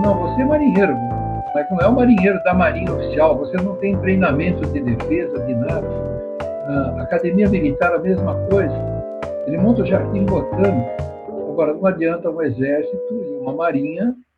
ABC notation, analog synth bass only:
X:1
M:4/4
L:1/16
Q:"Swing 16ths" 1/4=85
K:G
V:1 name="Analog synth bass" clef=bass
A,,,3 z3 A,,,2 z2 B,,,2 z2 E,,,2 | F,,,3 z3 G,,,2 =F,,,3 F,,,2 z3 | E,,,3 z3 E,,,2 z2 F,,,2 z2 G,,,2 | A,,,3 z3 C,,2 _A,,,3 A,,,2 z3 |
z16 |]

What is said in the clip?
Não, você é marinheiro, mas não é o marinheiro da Marinha Oficial. Você não tem treinamento de defesa, de nada. A Academia Militar, a mesma coisa. Ele monta o jardim botânico. Agora, não adianta um exército e uma marinha